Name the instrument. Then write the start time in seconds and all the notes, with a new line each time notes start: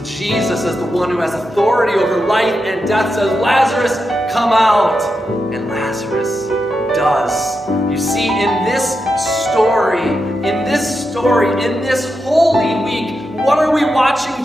grand piano
Already playing: D2 D3 A3 E4 F#4 D5 F#5
0.29 A2 G3 B3 C#4 F#4 C#5 E5
1.58 A4 C#5
1.98 B4 D5
2.22 A4 C#5
2.42 G4 B4
2.82 G2 G3 A3 B3 G4
3.26 C#5 E5
3.70 B4 D5
4.10 D5 F#5
4.48 C#5 E5
4.70 A4 C#5
4.91 B4 D5
5.27 A2 G3 A3 B3
5.32 E4
5.69 A4 C#5
6.11 G4 B4
6.50 G4 B4
6.71 A4 C#5
6.89 B4 D5
7.29 D5 F#5
7.67 G2 G3 B3 D4 E4
8.08 E5 G5
8.29 G5 B5
8.47 F#5 A5
9.06 E5 G5
9.26 C#5 E5
9.46 D5 F#5
9.64 C5 E5
10.03 G2 G3 C4 D4 E4
10.44 D5 F#5
11.22 G2 G3 B3 D4 F#4 B4 D5
12.51 A2 G3 B3 D4 E4 E5 A5
13.38 E5 G5
13.81 D5 F#5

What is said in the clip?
Jesus, as the one who has authority over life and death, says, Lazarus, come out. And Lazarus does. You see, in this story, in this story, in this holy week, what are we watching